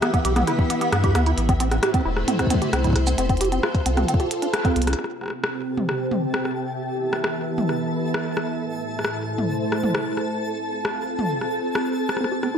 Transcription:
Already playing: string machine E3 B3 G4 E5 G5 B5
0.02 acid bass B3, cross-stick, closed hi-hat
0.14 acid bass B3, kick, closed hi-hat
0.25 sub bass B1, acid bass G4, closed hi-hat
0.36 acid bass B3, cross-stick, closed hi-hat, mid tom
0.47 acid bass E4, cross-stick, closed hi-hat
0.59 kick
0.70 acid bass B3, closed hi-hat
0.81 acid bass B3, closed hi-hat
0.92 sub bass G2, acid bass B3, cross-stick, closed hi-hat
1.04 acid bass G4, kick, closed hi-hat
1.15 sub bass D2, acid bass B3, cross-stick, closed hi-hat
1.26 acid bass E4, closed hi-hat
1.38 sub bass A1, string machine A2, closed hi-hat
1.45 string machine A3 C5
1.49 acid bass C4, string machine E4, kick, closed hi-hat
1.60 acid bass C4, closed hi-hat
1.71 acid bass C4, cross-stick, closed hi-hat
1.83 acid bass G4, cross-stick, closed hi-hat
1.94 acid bass C4, kick, closed hi-hat
2.05 sub bass E1, acid bass E4
2.17 cross-stick
2.28 acid bass C4, closed hi-hat, mid tom
2.39 acid bass C4, kick, cross-stick, closed hi-hat
2.47 acid bass C4, kick, closed hi-hat, mid tom
2.54 kick
2.62 acid bass G4, closed hi-hat
2.73 sub bass C2, acid bass C4, cross-stick, closed hi-hat
2.84 acid bass E4, kick, closed hi-hat
2.87 kick
2.90 kick
2.93 kick, cross-stick, closed hi-hat
3.07 acid bass C4, closed hi-hat, shaker
3.18 sub bass F1, acid bass C4, string machine F4, closed hi-hat
3.29 acid bass C4, kick, closed hi-hat
3.37 acid bass G4, string machine A4, closed hi-hat
3.41 closed hi-hat
3.45 closed hi-hat
3.52 acid bass C4, closed hi-hat
3.63 acid bass F4, cross-stick
3.75 kick, closed hi-hat
3.86 sub bass C2, acid bass C4, closed hi-hat
3.97 acid bass C4, cross-stick, closed hi-hat, mid tom
4.08 acid bass C4, closed hi-hat
4.14 kick
4.20 acid bass G4, closed hi-hat
4.31 closed hi-hat
4.42 acid bass D4, closed hi-hat
4.54 cross-stick, closed hi-hat
4.65 acid bass C4, kick, closed hi-hat
4.76 sub bass C2, acid bass B3, closed hi-hat
4.82 closed hi-hat
4.87 acid bass D4, cross-stick, closed hi-hat
4.93 cross-stick, closed hi-hat
4.99 string machine C3, synth texture A4 A5, cross-stick
5.04 string machine C4 G4, cross-stick
5.21 cross-stick
5.24 cross-stick
5.26 cross-stick
5.28 cross-stick
5.30 cross-stick
5.44 cross-stick
5.52 string machine E5 G5
5.77 mid tom
5.89 cross-stick
6.11 mid tom
6.34 cross-stick
6.45 cross-stick
6.79 string machine E3
6.85 string machine B3
7.13 cross-stick
7.24 cross-stick
7.42 string machine B5
7.58 mid tom
7.69 cross-stick
8.14 cross-stick
8.37 cross-stick
8.60 string machine A2
8.70 string machine A3 E4
8.99 cross-stick
9.05 cross-stick
9.13 string machine C5
9.38 mid tom
9.72 cross-stick
9.83 mid tom
9.95 cross-stick
10.17 cross-stick
10.40 string machine C4
10.50 string machine A4
10.55 string machine F4
10.85 cross-stick
11.19 mid tom
11.41 cross-stick
11.75 cross-stick
12.09 cross-stick
12.17 string machine C3, acid bass C4, cross-stick
12.24 cross-stick
12.32 acid bass G4
12.43 acid bass C4, cross-stick
12.54 acid bass E4, string machine G4

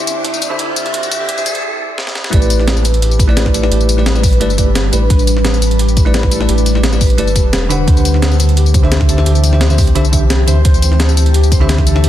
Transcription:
Already playing: tine electric piano D3 D4 G4 C5 E5, ambient pad C4 E4 G4 D5, harp D5 E5, riser
0.07 closed hi-hat, tambourine
0.25 harp E5, closed hi-hat
0.34 tambourine
0.42 closed hi-hat, tambourine
0.50 tine electric piano D3 D4 G4 C5 E5
0.59 harp E5, closed hi-hat
0.76 closed hi-hat, tambourine
0.85 tine electric piano D3 D4 G4 C5 E5, closed hi-hat
0.94 harp E5, closed hi-hat
1.03 closed hi-hat, tambourine
1.11 harp E5, closed hi-hat, tambourine
1.19 tine electric piano D3 D4 G4 C5 E5
1.29 harp E5, closed hi-hat
1.37 tine electric piano D3 D4 G4 C5 E5, tambourine
1.46 harp E5, closed hi-hat, tambourine
1.55 closed hi-hat
1.98 snare
2.07 snare
2.15 snare
2.24 snare
2.31 sub bass A1, ambient pad G3 D4 B4, tine electric piano A3 E4 G4 B4 D5, harp B4, kick, closed hi-hat
2.42 tambourine
2.50 closed hi-hat, tambourine
2.59 snare
2.67 harp A4, snare, closed hi-hat
2.77 tambourine
2.85 closed hi-hat, tambourine
2.94 closed hi-hat
3.02 harp G4, closed hi-hat
3.11 tambourine
3.19 harp B4, kick, closed hi-hat, tambourine
3.28 tine electric piano A3 E4 G4 B4 D5, snare
3.37 snare, closed hi-hat
3.46 kick, snare
3.54 harp A4, closed hi-hat, tambourine
3.62 tine electric piano A3 E4 G4 B4 D5, snare
3.71 sub bass A1, harp G4, closed hi-hat
3.81 tambourine
3.89 closed hi-hat, tambourine
3.97 tine electric piano A3 E4 G4 B4 D5, snare
4.06 harp B4, snare, closed hi-hat
4.14 tine electric piano A3 E4 G4 B4 D5, tambourine
4.23 kick, open hi-hat, tambourine
4.33 closed hi-hat
4.40 sub bass G1, tine electric piano A3 E4 G4 B4 D5, harp A4, closed hi-hat
4.50 tambourine
4.57 tine electric piano A3 E4 G4 B4 D5, harp G4, kick, closed hi-hat, tambourine
4.75 snare, closed hi-hat
4.92 sub bass A1, tine electric piano A3 E4 G4 B4 D5, harp B4, closed hi-hat, tambourine
5.10 sub bass A1, harp B4, kick, closed hi-hat
5.19 tambourine
5.27 closed hi-hat, tambourine
5.36 snare
5.45 harp A4, snare, closed hi-hat
5.54 tambourine
5.62 closed hi-hat, tambourine
5.71 closed hi-hat
5.79 harp G4, closed hi-hat
5.88 tambourine
5.97 harp B4, kick, closed hi-hat, tambourine
6.05 tine electric piano A3 E4 G4 B4 D5, snare
6.14 snare, closed hi-hat
6.23 kick, snare
6.31 harp A4, closed hi-hat, tambourine
6.40 tine electric piano A3 E4 G4 B4 D5, snare
6.49 sub bass A1, harp G4, closed hi-hat
6.58 tambourine
6.66 closed hi-hat, tambourine
6.75 tine electric piano A3 E4 G4 B4 D5, snare
6.84 harp B4, snare, closed hi-hat
6.92 tine electric piano A3 E4 G4 B4 D5, tambourine
7.01 kick, open hi-hat, tambourine
7.10 closed hi-hat
7.18 sub bass G1, tine electric piano A3 E4 G4 B4 D5, harp A4, closed hi-hat
7.27 tambourine
7.36 sub bass E1, harp G4, kick, closed hi-hat, tambourine
7.53 sub bass E1, snare, closed hi-hat
7.69 tine electric piano D3 D4 G4 C5 F#5, harp B4, snare, closed hi-hat, tambourine
7.87 sub bass D2, ambient pad E3 C4 G4, harp C5, kick, closed hi-hat
7.97 tambourine
8.05 closed hi-hat, tambourine
8.14 snare
8.22 harp A4, snare, closed hi-hat
8.31 tambourine
8.40 closed hi-hat, tambourine
8.49 closed hi-hat
8.57 harp G4, closed hi-hat
8.66 tambourine
8.74 harp C5, kick, closed hi-hat, tambourine
8.83 tine electric piano D3 D4 G4 C5 E5, snare
8.92 snare, closed hi-hat
9.01 kick, snare
9.09 harp A4, closed hi-hat, tambourine
9.17 tine electric piano D3 D4 G4 C5 E5, snare
9.26 sub bass D2, harp G4, closed hi-hat
9.35 tambourine
9.44 closed hi-hat, tambourine
9.52 tine electric piano D3 D4 G4 C5 E5, snare
9.61 harp C5, snare, closed hi-hat
9.69 tine electric piano D3 D4 G4 C5 E5, tambourine
9.78 kick, open hi-hat, tambourine
9.87 closed hi-hat
9.95 sub bass C2, tine electric piano D3 D4 G4 C5 E5, harp A4, closed hi-hat
10.05 tambourine
10.12 tine electric piano D3 D4 G4 C5 E5, harp G4, kick, closed hi-hat, tambourine
10.30 snare, closed hi-hat
10.47 sub bass D2, tine electric piano D3 D4 G4 C5 E5, harp C5, closed hi-hat, tambourine
10.65 sub bass D2, harp C5, kick, closed hi-hat
10.74 tambourine
10.82 closed hi-hat, tambourine
10.92 snare
11.00 harp A4, snare, closed hi-hat
11.09 tambourine
11.17 closed hi-hat, tambourine
11.26 closed hi-hat
11.34 harp G4, closed hi-hat
11.43 tambourine
11.52 harp C5, kick, closed hi-hat, tambourine
11.60 tine electric piano D3 D4 G4 C5 E5, snare
11.69 snare, closed hi-hat
11.78 kick, snare
11.87 harp A4, closed hi-hat, tambourine
11.95 tine electric piano D3 D4 G4 C5 E5, snare
12.04 sub bass D2, harp G4, closed hi-hat

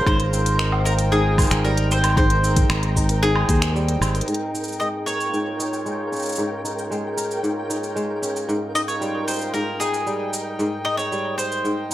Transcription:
Already playing: kora G#3 C#4 F4 A#4, harmonium F4 A#4, synth texture A#4 A#5
0.07 fingered electric bass G#1, kora G#2, mandolin C5, kick, cabasa, low woodblock
0.20 closed hi-hat
0.33 kora C4, cabasa
0.46 closed hi-hat, cabasa
0.56 harmonium D#4, finger snap
0.60 harmonium C5, cabasa
0.72 low woodblock
0.85 kora D#4, mandolin A#4, cabasa
0.94 harmonium G5
0.99 closed hi-hat, cabasa
1.12 kora G#2, mandolin G#4, cabasa
1.38 kora C5, kick, cabasa, low woodblock
1.42 cabasa
1.47 cabasa
1.49 fingered electric bass G#1, finger snap, closed hi-hat, cabasa
1.52 cabasa
1.65 kora G3, mandolin A#4, cabasa
1.77 closed hi-hat
1.91 kora C4, mandolin C5, cabasa
2.04 closed hi-hat, cabasa, low woodblock
2.17 kora G#2, mandolin C5, kick, cabasa
2.30 closed hi-hat
2.44 kora C4, cabasa
2.56 kick, closed hi-hat, cabasa
2.70 fingered electric bass G#1, finger snap, cabasa, low woodblock
2.83 closed hi-hat
2.96 kora D#4, kick, cabasa
3.09 closed hi-hat, cabasa
3.23 kora G#2, mandolin G#4, cabasa
3.36 low woodblock
3.49 fingered electric bass D#2, kora C5, kick, closed hi-hat, cabasa
3.62 finger snap, closed hi-hat, cabasa
3.75 kora G3, cabasa
3.88 closed hi-hat
4.01 fingered electric bass G#1, kora C4, cabasa, low woodblock
4.15 closed hi-hat, cabasa
4.21 closed hi-hat
4.28 kora G#2, synth texture A#4 G5, closed hi-hat, cabasa
4.34 closed hi-hat
4.54 kora D#4, cabasa
4.64 cabasa
4.68 cabasa
4.72 cabasa
4.80 kora G#3, mandolin D#5, cabasa
5.06 kora A#4, mandolin C#5, cabasa
5.11 harmonium C#5
5.21 cabasa
5.26 harmonium F4
5.33 kora G#2, cabasa
5.59 kora D#4, cabasa
5.73 cabasa
5.86 kora G#3, cabasa
6.12 kora C#4, cabasa
6.16 cabasa
6.19 cabasa
6.22 cabasa
6.26 cabasa
6.29 cabasa
6.32 cabasa
6.36 kora G#2, cabasa
6.64 kora D#4, cabasa
6.79 cabasa
6.91 kora G#3, cabasa
7.17 kora A#4, cabasa
7.31 cabasa
7.43 kora G#2, cabasa
7.70 kora D#4, cabasa
7.84 cabasa
7.96 kora G#3, cabasa
8.22 kora C#4, cabasa
8.36 cabasa
8.49 kora G#2, cabasa
8.75 kora D#4, mandolin D#5, cabasa
8.88 mandolin C#5, cabasa
9.00 kora G3, harmonium G5, cabasa
9.28 mandolin C5, harmonium D#5, cabasa
9.31 cabasa
9.36 cabasa
9.39 cabasa
9.41 cabasa
9.54 kora G#2, mandolin A#4, cabasa
9.80 kora D#4, mandolin G#4, cabasa
9.94 cabasa
10.06 kora G3, cabasa
10.33 cabasa
10.59 kora G#2, cabasa
10.85 kora D#4, mandolin D#5
10.97 mandolin C#5, cabasa
11.12 kora G3, cabasa
11.38 mandolin C5, kora C5, cabasa
11.52 cabasa
11.64 kora G#2, cabasa

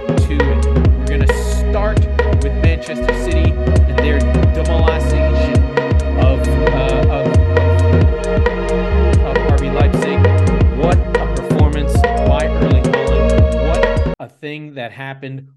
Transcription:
Already playing: string section A#3 G#4 C#5
0.09 low bongo
0.17 sub bass C#2, kick, closed hi-hat
0.40 cross-stick
0.63 closed hi-hat
0.76 low bongo
0.85 sub bass B1, string section B3 D#5, kick
1.07 closed hi-hat
1.21 kick
1.29 cross-stick
1.52 closed hi-hat
1.75 sub bass G#1
1.97 sub bass C#2, kick, closed hi-hat
2.19 cross-stick
2.33 kick
2.42 sub bass B1, closed hi-hat
2.64 string section F#4, kick
2.86 closed hi-hat
3.00 sub bass F#1
3.08 cross-stick
3.22 closed hi-hat
3.31 sub bass C#2, closed hi-hat
3.45 kick
3.67 sub bass D#2, low bongo
3.76 sub bass C#2, kick, closed hi-hat
3.98 cross-stick
4.20 closed hi-hat
4.34 closed hi-hat, low bongo
4.43 sub bass C#2, string section C#3 F4 A#4, kick
4.65 closed hi-hat
4.79 kick
4.88 cross-stick
5.10 closed hi-hat
5.55 kick, closed hi-hat
5.77 cross-stick
5.91 sub bass C#2, kick
6.00 closed hi-hat
6.22 sub bass C#2, kick
6.44 closed hi-hat
6.58 sub bass G#1
6.67 cross-stick
6.89 closed hi-hat
7.03 kick
7.26 low bongo
7.34 sub bass F2, kick, closed hi-hat
7.57 cross-stick
7.79 closed hi-hat
7.93 low bongo
8.01 sub bass F#1, string section F#3 G#4, kick
8.24 closed hi-hat
8.37 kick
8.46 cross-stick
8.69 closed hi-hat
8.91 sub bass C#2
9.13 sub bass G#1, kick, closed hi-hat
9.36 cross-stick
9.49 kick
9.58 sub bass F#1, closed hi-hat
9.80 kick
9.94 low bongo
10.02 cross-stick, closed hi-hat
10.17 sub bass F#2
10.25 cross-stick
10.38 closed hi-hat
10.47 sub bass G#1, closed hi-hat, low bongo
10.61 kick
10.83 low bongo
10.92 kick, closed hi-hat
11.15 cross-stick, closed hi-hat
11.37 closed hi-hat
11.50 closed hi-hat, low bongo
11.59 sub bass A#1, string section A#3 G#4 C#5, kick
11.73 closed hi-hat
11.95 vibraphone F5, kick, closed hi-hat
12.04 cross-stick
12.17 vibraphone D#5, closed hi-hat
12.26 vibraphone D#5, kick, low bongo
12.40 closed hi-hat
12.62 low bongo
12.71 kick
12.85 closed hi-hat, low bongo
12.94 cross-stick
13.07 sub bass A#1, closed hi-hat
13.16 vibraphone D#5
13.30 closed hi-hat
13.38 sub bass A#1, string section A#4, kick
13.52 closed hi-hat
13.74 sub bass F1, vibraphone D#5, closed hi-hat
13.83 cross-stick
13.96 vibraphone C#5, kick, closed hi-hat
14.06 low bongo

